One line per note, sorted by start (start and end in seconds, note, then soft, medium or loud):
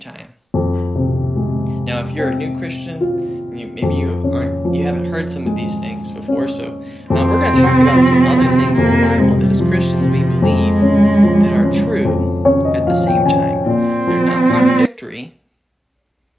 0.54 3.79 F2 soft
0.96 2.56 C3 soft
1.36 2.97 G#3 soft
2.19 3.78 C4 soft
3.01 3.80 F4 soft
3.82 7.07 F2 soft
4.24 5.83 C#3 soft
4.65 6.25 F3 soft
5.46 7.07 G#3 soft
6.28 7.08 C#4 soft
7.10 8.77 F2 soft
7.10 8.72 C4 medium
7.54 8.36 C3 soft
7.95 9.55 F3 soft
8.37 9.17 C3 soft
8.77 10.38 F2 soft
8.77 9.21 A#3 medium
9.18 9.99 C3 soft
9.18 9.39 G#3 medium
9.40 9.62 G3 soft
9.59 10.39 F3 soft
9.59 10.46 F3 medium
10.01 10.40 C3 soft
10.42 12.04 F2 soft
10.42 12.06 G#3 medium
10.82 11.62 C#3 soft
11.23 12.82 F3 soft
11.63 12.44 C#3 soft
12.05 13.64 F2 soft
12.45 13.24 C#3 soft
12.45 12.64 C#5 soft
12.65 12.84 D#5 soft
12.87 13.66 F3 soft
12.87 13.06 F5 soft
13.07 13.26 G5 soft
13.25 13.66 C#3 soft
13.25 13.64 G#5 soft
13.66 14.48 A#2 soft
13.66 14.85 C4 medium
14.07 14.85 F3 soft
14.50 14.85 A#2 soft